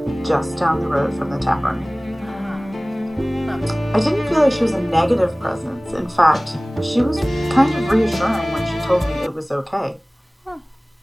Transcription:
0.06 D2 D3 F3 A3 C4 F4 A4
0.52 F3 C4 F4 A4
0.72 D2 C4 F4 A4
0.95 D3 G3 A3 C4 F4 A4
1.40 C2 F3 C4 F4 A4
1.84 A3 C4 F4 A4
2.28 G3 C4 F4 A4
2.72 D3 A3 C4 F4 A4
3.17 G1 C4 F4 G4
3.61 A1 A2 D3 A3 D4 E4 A4
4.05 A3 D4 E4 A4
4.28 A1 D4 E4 A4
4.51 A2 D3 A3 D4 E4 A4
4.95 E2 A3 D4 E4 A4
5.41 A3 D4 E4 A4
5.86 A3 D4 E4 A4
6.31 A2 D3 A3 D4 E4 A4, snare
6.54 high tom
6.76 D4 E4 A4, mid tom
6.99 floor tom
7.16 G4
7.21 D2 D3 F3 A3 D4 F4 A4 D5 A5 D6, kick, crash, shaker
7.44 shaker
7.67 D4 F4 A4, ride
7.89 D2, shaker
8.12 A3 D4 E4 A4, snare, ride, shaker
8.33 shaker
8.56 A1, ride, shaker
8.80 shaker
9.01 D4, kick, ride, shaker
9.23 shaker

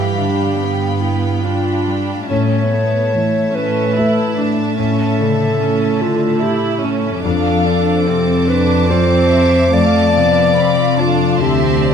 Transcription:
Already playing: G2 E3 F3 G3 G4 B4 F5 G5 B5
0.19 D3 D4
0.60 B3
1.02 E4 B4
1.44 D4 F4
1.87 G3
2.29 A2 C#4 C#5 E5 A5
2.71 A3 B3
3.12 E3 A3
3.54 C#4 A4 B4
3.97 A3 E4 A4 E5
4.38 A3 D4
4.78 A2 C#4 A4
5.20 C#3 D3
5.60 C#4
6.02 D3 F4 A4
6.42 E4 G4
6.83 A3 C#4
7.23 F2 D4 A4 F5 D6
7.66 C4
8.05 C3 C4 F4 C5 A5
8.48 D4 A4 B4
8.89 C4 F4 A4 C5 D5
9.31 C4 E5
9.73 F2 A3 D5 F5 A5
10.15 C3 B3 F5
10.57 C4 B5
10.99 D4 F4 A4 A5
11.42 D2 C4 E4 G4 E5 C6
11.86 C4 D5

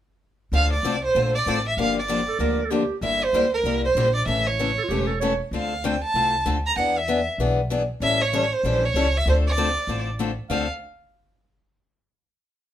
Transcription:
0.52 D2 D3 A3 C4 F4 A4 F5
0.73 D5
0.83 C2 D3 A3 C4 F4 A4
1.05 C5
1.15 A#1 D3 A3 C4 F4 A4
1.35 D5
1.46 A1 D3 A3 C4 F4 A4
1.68 E5
1.77 G1 D3 F3 A#3 D4 G4 F5
1.99 D5
2.08 D3 F3 A#3 D4 G4
2.28 A4
2.39 D2 D3 F3 A#3 D4 G4 A#4
2.64 A4
2.71 D3 F3 A#3 D4 G4
3.01 G1 D3 G3 A#3 E4 G4 E5
3.24 C5
3.33 D2 D3 G3 A#3 E4 G4
3.54 A#4
3.63 C2 D3 G3 A#3 E4 G4
3.85 C5
3.95 A#1 D3 G3 A#3 E4 G4
4.15 D5
4.26 A1 C#3 E3 A3 C#4 A4 E5
4.47 C#5
4.59 C#3 E3 A3 C#4 A4
4.78 A4
4.84 F4
4.89 E1 C#3 E3 A3 C#4 G4 A4
5.07 A4
5.20 C#3 E3 A3 C#4 A4 C#5
5.51 D2 D3 A3 C4 F4 A4
5.56 F5
5.84 D3 A3 C4 F4 A4 G5
6.04 A5
6.14 C2 D3 A3 C4 F4 A4
6.45 D2 D3 A3 C4 F4 A4
6.66 A#5
6.76 E2 E3 B3 D4 G#4 F#5
6.98 E5
7.08 E3 B3 D4 G#4
7.38 B1 E3 B3 D4 G#4
7.70 E3 B3 D4 G#4
8.00 A1 E3 G3 C#4 E4 A4 E5
8.22 C#5
8.33 E3 G3 C#4 E4 A4
8.54 C5
8.63 A#1 E3 G3 C#4 E4 A4
8.85 C#5
8.94 C#2 E3 G3 C#4 E4 A4
9.18 E5
9.26 D2 D3 A3 C4 F4 A4 C5
9.47 D5
9.57 D3 A3 C4 F4 A4
9.87 A1 D3 A3 C4 F4 A4
10.19 D3 A3 C4 F4 A4
10.49 D2 D3 A3 C4 F4 A4 F5

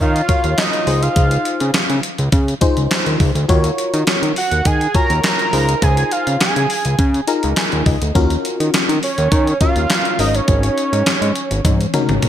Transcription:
0.00 D#3 F5, kick, closed hi-hat
0.16 closed hi-hat
0.28 F4 F#4 A#4 C#5, kick, closed hi-hat
0.44 D#2, closed hi-hat
0.58 D#5, snare, clap, closed hi-hat
0.73 closed hi-hat
0.86 C#2 D#4 F4 G#4 C5, open hi-hat
1.02 F5, closed hi-hat
1.16 C#2, kick, closed hi-hat
1.31 closed hi-hat
1.45 closed hi-hat
1.60 C#3, closed hi-hat
1.74 C#3, snare, clap, closed hi-hat
1.90 C#3, closed hi-hat
2.03 closed hi-hat
2.18 C#2, closed hi-hat
2.32 C#3, kick, closed hi-hat
2.48 closed hi-hat
2.61 D#4 F4 G#4 C5, kick, closed hi-hat
2.77 C#2, closed hi-hat
2.91 snare, clap, closed hi-hat
3.06 D#2, closed hi-hat
3.20 C#2, kick, open hi-hat
3.35 D2, closed hi-hat
3.48 D#2 F4 F#4 A#4 C#5, kick, closed hi-hat
3.64 closed hi-hat
3.78 closed hi-hat
3.94 D#3, closed hi-hat
4.07 D#3, snare, clap, closed hi-hat
4.23 D#3, closed hi-hat
4.36 F#5, open hi-hat
4.51 D#2, closed hi-hat
4.65 D#3 G#5, kick, closed hi-hat
4.81 closed hi-hat
4.94 F4 F#4 A#4 C#5 A#5, kick, closed hi-hat
5.10 D#2, closed hi-hat
5.24 A#5, snare, clap, closed hi-hat
5.39 closed hi-hat
5.53 C#2 D#4 F4 G#4 C5, open hi-hat
5.69 closed hi-hat
5.82 C#2 G#5, kick, closed hi-hat
5.97 closed hi-hat
6.11 F5, closed hi-hat
6.27 C#3, closed hi-hat
6.41 C#3 G#5, snare, clap, closed hi-hat
6.56 C#3, closed hi-hat
6.70 open hi-hat
6.85 C#2, closed hi-hat
6.99 C#3, kick, closed hi-hat
7.14 closed hi-hat
7.27 D#4 F4 G#4 A#4 A#5, closed hi-hat
7.43 C#2, closed hi-hat
7.56 G#5, snare, clap, closed hi-hat
7.72 D#2, closed hi-hat
7.86 C#2 D#5, kick, open hi-hat
8.02 D2, closed hi-hat
8.15 D#2 C#4 F4 F#4 A#4, kick, closed hi-hat
8.30 closed hi-hat
8.45 closed hi-hat
8.60 D#3, closed hi-hat
8.74 D#3, snare, clap, closed hi-hat
8.89 D#3, closed hi-hat
9.03 C#5, open hi-hat
9.18 D#2, closed hi-hat
9.32 D#3, kick, closed hi-hat
9.47 closed hi-hat
9.61 C#4 F4 F#4 A#4 F5, kick, closed hi-hat
9.76 D#2, closed hi-hat
9.90 snare, clap, closed hi-hat
10.05 closed hi-hat
10.19 G#1 C#4 D#4 F#4 A#4 D#5, open hi-hat
10.35 C#5, closed hi-hat
10.48 G#1, kick, closed hi-hat
10.63 closed hi-hat
10.78 closed hi-hat
10.93 G#2, closed hi-hat
11.06 G#2, snare, clap, closed hi-hat
11.22 G#2, closed hi-hat
11.36 closed hi-hat
11.51 G#1, closed hi-hat
11.65 G#2, kick, closed hi-hat, high tom
11.81 closed hi-hat
11.94 C#4 D#4 F#4 A#4, closed hi-hat, mid tom
12.09 G#1, closed hi-hat, mid tom
12.22 closed hi-hat, mid tom

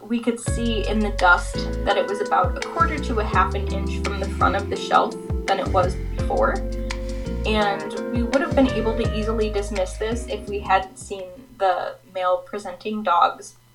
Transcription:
0.46 F#1 C#5, kick, closed hi-hat
0.66 closed hi-hat
0.84 closed hi-hat
1.01 closed hi-hat
1.19 finger snap, closed hi-hat
1.38 closed hi-hat
1.54 A1 A3 B3 E4 G#4 B4, closed hi-hat
1.73 closed hi-hat
1.89 B4, closed hi-hat
2.08 closed hi-hat
2.26 closed hi-hat
2.44 kick
2.61 A4, finger snap, closed hi-hat
2.80 B1, kick, closed hi-hat
2.98 B1, closed hi-hat
3.32 D2 G4, kick, closed hi-hat
3.51 closed hi-hat
3.68 F3 G3 C4 E4, closed hi-hat
3.87 closed hi-hat
4.04 finger snap, closed hi-hat
4.23 closed hi-hat
4.39 F2 F4, kick, closed hi-hat
4.59 closed hi-hat
4.75 A4, closed hi-hat
4.94 closed hi-hat
5.12 closed hi-hat
5.30 kick
5.48 finger snap, closed hi-hat
5.66 G2, kick, closed hi-hat
5.83 F1, kick, closed hi-hat
6.18 G1 A3 A#3 C4 F4 C5, kick, closed hi-hat
6.37 closed hi-hat
6.56 closed hi-hat
6.72 closed hi-hat
6.90 finger snap, closed hi-hat
7.09 closed hi-hat
7.25 A#1 A#4, closed hi-hat
7.44 closed hi-hat
7.61 A#4, closed hi-hat
7.80 closed hi-hat
7.97 A3 A#3 C4 F4 C5, closed hi-hat
8.15 kick
8.32 D5, finger snap, closed hi-hat
8.51 C2, kick, closed hi-hat
8.68 F1 D5, closed hi-hat
9.04 G#1 D#5, kick, closed hi-hat
9.22 closed hi-hat
9.41 closed hi-hat
9.58 closed hi-hat
9.75 finger snap, closed hi-hat
9.95 closed hi-hat
10.12 B1 A#3 B3 C#4 F#4, kick, closed hi-hat
10.30 closed hi-hat
10.47 C#2, closed hi-hat
10.65 A#1, closed hi-hat
10.83 closed hi-hat
11.01 B1, kick
11.19 A#1, finger snap, closed hi-hat
11.37 kick, closed hi-hat
11.55 F#1, kick, closed hi-hat

